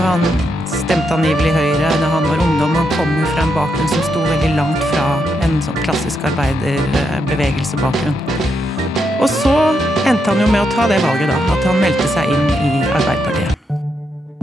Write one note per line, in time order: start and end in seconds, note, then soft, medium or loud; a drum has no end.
0.00 0.10 G1 medium
0.00 0.18 G2 medium
0.00 0.19 E3 medium
0.00 0.37 D5 loud
0.21 0.33 B1 medium
0.21 0.36 G2 medium
0.21 0.37 E3 medium
0.21 0.30 D4 medium
0.21 0.30 F4 medium
0.21 0.31 A4 medium
0.21 0.31 B4 loud
0.21 snare medium
0.34 kick medium
0.38 0.61 G1 medium
0.38 0.69 G2 medium
0.38 0.69 D3 medium
0.38 kick loud
0.38 closed hi-hat medium
0.72 0.84 C2 medium
0.72 0.87 G2 medium
0.72 0.88 D3 medium
0.72 0.80 D4 medium
0.72 0.81 F4 medium
0.72 0.81 A4 medium
0.72 0.81 B4 loud
0.72 closed hi-hat medium
0.89 1.11 D2 medium
0.89 1.19 G2 medium
0.89 1.20 E3 medium
0.89 1.21 F5 medium
0.89 snare medium
0.89 closed hi-hat medium
1.22 1.34 F2 medium
1.22 1.38 G2 medium
1.22 1.38 E3 medium
1.22 1.30 D4 medium
1.22 1.31 F4 medium
1.22 1.31 A4 medium
1.22 1.31 B4 medium
1.22 1.86 D5 loud
1.22 closed hi-hat medium
1.39 1.61 D2 medium
1.39 1.70 G2 medium
1.39 1.70 D3 medium
1.39 kick loud
1.39 snare soft
1.39 closed hi-hat medium
1.70 1.84 B1 medium
1.70 1.88 G2 medium
1.70 1.88 D3 medium
1.70 1.80 D4 medium
1.70 1.80 F4 medium
1.70 1.80 A4 medium
1.70 1.81 B4 medium
1.70 closed hi-hat medium
1.90 2.11 D2 medium
1.90 2.20 G2 medium
1.90 2.21 E3 medium
1.90 2.27 D5 medium
1.90 snare loud
1.90 closed hi-hat medium
2.21 2.34 F2 medium
2.21 2.38 G2 medium
2.21 2.38 E3 medium
2.21 2.31 D4 medium
2.21 2.31 F4 medium
2.21 2.31 A4 medium
2.21 2.32 B4 medium
2.21 closed hi-hat medium
2.25 2.43 B4 medium
2.25 snare soft
2.40 2.62 G1 medium
2.40 2.71 G2 medium
2.40 2.71 D3 medium
2.40 2.74 A#4 medium
2.40 kick loud
2.40 snare soft
2.40 closed hi-hat medium
2.72 2.84 C2 medium
2.72 2.88 G2 medium
2.72 2.89 D3 medium
2.72 2.81 D4 medium
2.72 2.81 F4 medium
2.72 2.82 A4 medium
2.72 2.82 B4 medium
2.72 2.93 B4 medium
2.72 closed hi-hat medium
2.89 3.12 E2 medium
2.89 3.20 G2 medium
2.89 3.21 E3 medium
2.89 3.27 G4 medium
2.89 snare loud
2.89 closed hi-hat medium
3.22 3.35 C2 medium
3.22 3.38 G2 medium
3.22 3.39 E3 medium
3.22 3.31 D4 medium
3.22 3.31 F4 medium
3.22 3.32 A4 medium
3.22 3.45 A#4 medium
3.22 3.32 B4 medium
3.22 closed hi-hat medium
3.39 3.63 G1 medium
3.39 3.70 G2 medium
3.39 3.71 D3 medium
3.39 kick loud
3.39 closed hi-hat medium
3.43 3.76 B4 medium
3.73 3.85 C2 medium
3.73 3.89 G2 medium
3.73 3.89 D3 medium
3.73 3.82 D4 medium
3.73 3.82 F4 medium
3.73 3.82 A4 medium
3.73 3.83 B4 medium
3.73 snare soft
3.73 closed hi-hat medium
3.78 3.92 B4 medium
3.91 4.13 G1 medium
3.91 4.21 G2 medium
3.91 4.21 E3 medium
3.91 snare loud
3.91 closed hi-hat medium
3.95 4.46 D5 medium
4.24 4.35 B1 medium
4.24 4.39 G2 medium
4.24 4.40 E3 medium
4.24 4.32 D4 medium
4.24 4.32 F4 medium
4.24 4.33 A4 medium
4.24 4.33 B4 medium
4.24 snare soft
4.24 closed hi-hat medium
4.41 4.63 G1 medium
4.41 4.72 G2 medium
4.41 4.72 D3 medium
4.41 4.77 F5 loud
4.41 kick loud
4.41 closed hi-hat medium
4.74 4.86 C2 medium
4.74 4.90 G2 medium
4.74 4.91 D3 medium
4.74 4.83 D4 medium
4.74 4.83 F4 medium
4.74 4.83 A4 medium
4.74 4.83 D5 medium
4.74 closed hi-hat medium
4.80 5.40 D5 medium
4.91 5.13 D2 medium
4.91 5.22 G2 medium
4.91 5.23 E3 medium
4.91 snare loud
4.91 closed hi-hat medium
5.24 5.36 F2 medium
5.24 5.41 G2 medium
5.24 5.41 E3 medium
5.24 5.33 D4 medium
5.24 5.33 F4 medium
5.24 5.33 A4 medium
5.24 5.34 B4 medium
5.24 closed hi-hat medium
5.42 5.64 D2 medium
5.42 5.73 G2 medium
5.42 5.73 D3 medium
5.42 kick loud
5.42 closed hi-hat medium
5.75 5.86 B1 medium
5.75 5.91 G2 medium
5.75 5.91 D3 medium
5.75 5.84 D4 medium
5.75 5.84 F4 medium
5.75 5.84 A4 medium
5.75 5.85 B4 medium
5.75 closed hi-hat medium
5.91 6.14 D2 medium
5.91 6.23 G2 medium
5.91 6.23 E3 loud
5.91 snare loud
5.91 closed hi-hat medium
6.25 6.36 F2 medium
6.25 6.41 G2 medium
6.25 6.41 E3 medium
6.25 6.34 D4 medium
6.25 6.35 F4 medium
6.25 6.35 A4 medium
6.25 6.35 B4 medium
6.25 snare soft
6.25 closed hi-hat medium
6.43 6.65 G1 medium
6.43 6.74 G2 medium
6.43 6.74 D3 medium
6.43 kick loud
6.43 closed hi-hat medium
6.76 6.87 C2 medium
6.76 6.92 G2 medium
6.76 6.92 D3 medium
6.76 6.85 D4 medium
6.76 6.85 F4 medium
6.76 6.86 A4 medium
6.76 6.86 B4 loud
6.76 closed hi-hat medium
6.93 7.16 E2 medium
6.93 7.24 G2 medium
6.93 7.24 E3 medium
6.93 kick medium
6.93 snare loud
6.93 closed hi-hat medium
7.26 7.37 C2 medium
7.26 7.42 G2 medium
7.26 7.42 E3 medium
7.26 7.35 D4 medium
7.26 7.36 F4 medium
7.26 7.36 A4 medium
7.26 7.37 D5 medium
7.26 closed hi-hat medium
7.43 7.66 G1 medium
7.43 7.74 G2 medium
7.43 7.74 D3 medium
7.43 kick loud
7.43 snare soft
7.43 closed hi-hat medium
7.77 7.88 C2 medium
7.77 7.92 G2 medium
7.77 7.93 D3 medium
7.77 7.85 D4 medium
7.77 7.86 F4 medium
7.77 7.86 A4 medium
7.77 7.86 B4 medium
7.77 closed hi-hat medium
7.93 8.16 G1 medium
7.93 8.24 G2 medium
7.93 8.24 E3 medium
7.93 snare loud
7.93 closed hi-hat medium
8.27 8.39 B1 medium
8.27 8.43 G2 medium
8.27 8.43 E3 medium
8.27 8.36 D4 medium
8.27 8.36 F4 medium
8.27 8.37 A4 medium
8.27 8.37 B4 medium
8.27 snare medium
8.40 8.75 C3 medium
8.40 snare medium
8.44 8.67 C2 medium
8.44 8.75 G3 medium
8.44 kick loud
8.44 closed hi-hat medium
8.77 8.89 F2 medium
8.77 8.93 C3 medium
8.77 8.93 G3 medium
8.77 8.86 D4 medium
8.77 8.87 E4 medium
8.77 8.87 G4 medium
8.77 8.87 A#4 loud
8.77 closed hi-hat medium
8.94 9.17 G2 medium
8.94 9.25 C3 medium
8.94 9.25 A3 medium
8.94 9.28 E5 medium
8.94 snare loud
8.94 closed hi-hat medium
9.28 9.39 A#2 medium
9.28 9.43 C3 medium
9.28 9.44 A3 medium
9.28 9.37 D4 medium
9.28 9.37 E4 medium
9.28 9.38 G4 medium
9.28 9.38 A#4 medium
9.28 10.35 D5 medium
9.28 closed hi-hat medium
9.45 9.67 G2 medium
9.45 9.76 C3 medium
9.45 9.77 G3 medium
9.45 kick loud
9.45 snare soft
9.45 closed hi-hat medium
9.79 9.90 E2 medium
9.79 9.94 C3 medium
9.79 9.95 G3 medium
9.79 9.87 D4 medium
9.79 9.88 E4 medium
9.79 9.88 G4 medium
9.79 9.88 A4 medium
9.79 snare soft
9.79 closed hi-hat medium
9.96 10.18 G2 medium
9.96 10.26 C3 medium
9.96 10.27 A3 medium
9.96 snare loud
9.96 closed hi-hat medium
10.28 10.41 A#2 medium
10.28 10.44 C3 medium
10.28 10.45 A3 medium
10.28 10.37 D4 medium
10.28 10.38 E4 medium
10.28 10.38 G4 medium
10.28 10.39 A#4 medium
10.28 closed hi-hat medium
10.33 10.52 C5 medium
10.45 10.69 C2 medium
10.45 10.76 C3 medium
10.45 10.77 G3 medium
10.45 kick loud
10.45 snare soft
10.45 closed hi-hat medium
10.50 10.86 A#4 medium
10.79 10.91 F2 medium
10.79 10.95 C3 medium
10.79 10.95 G3 medium
10.79 10.88 D4 medium
10.79 10.89 E4 medium
10.79 10.89 G4 medium
10.79 10.89 A#4 medium
10.79 closed hi-hat medium
10.84 10.99 C5 medium
10.96 11.19 A2 medium
10.96 11.27 C3 medium
10.96 11.27 A3 medium
10.96 snare loud
10.96 closed hi-hat medium
11.02 11.37 G4 medium
11.30 11.41 F2 medium
11.30 11.45 C3 medium
11.30 11.46 A3 medium
11.30 11.39 D4 medium
11.30 11.39 E4 medium
11.30 11.39 G4 medium
11.30 11.39 A#4 medium
11.30 closed hi-hat medium
11.36 11.54 A#4 medium
11.46 11.70 C2 medium
11.46 11.78 C3 medium
11.46 11.78 G3 medium
11.46 kick loud
11.46 closed hi-hat medium
11.52 12.03 C5 medium
11.79 11.92 F2 medium
11.79 11.96 C3 medium
11.79 11.96 G3 medium
11.79 11.89 D4 medium
11.79 11.89 E4 medium
11.79 11.89 G4 medium
11.79 11.89 A#4 medium
11.79 snare soft
11.79 closed hi-hat medium
11.97 12.20 C2 medium
11.97 12.28 C3 medium
11.97 12.28 A3 medium
11.97 snare loud
11.97 closed hi-hat medium
12.02 12.55 D5 loud
12.29 12.43 F1 medium
12.29 12.47 C3 medium
12.29 12.47 A3 medium
12.29 12.39 D4 medium
12.29 12.39 E4 medium
12.29 12.40 G4 medium
12.29 12.40 A#4 medium
12.29 closed hi-hat medium
12.49 12.71 G1 medium
12.49 12.79 G2 medium
12.49 12.79 D3 medium
12.49 kick loud
12.49 snare soft
12.49 closed hi-hat medium
12.53 12.85 F5 loud
12.80 12.93 C2 medium
12.80 12.97 G2 medium
12.80 12.97 D3 medium
12.80 12.89 D4 medium
12.80 12.90 F4 medium
12.80 12.90 A4 medium
12.80 12.90 B4 medium
12.80 closed hi-hat medium
12.86 13.31 D5 medium
12.99 13.21 D2 medium
12.99 13.30 G2 medium
12.99 13.30 E3 medium
12.99 snare loud
12.99 closed hi-hat medium
13.30 13.48 G2 medium
13.30 13.48 E3 medium
13.30 13.40 D4 medium
13.30 13.40 F4 medium
13.30 13.40 A4 medium
13.30 13.41 B4 medium
13.30 13.47 C5 medium
13.30 closed hi-hat medium
13.34 13.44 F2 medium
13.49 13.54 D2 medium
13.49 13.54 G2 medium
13.49 13.54 D3 medium
13.49 kick loud
13.49 closed hi-hat medium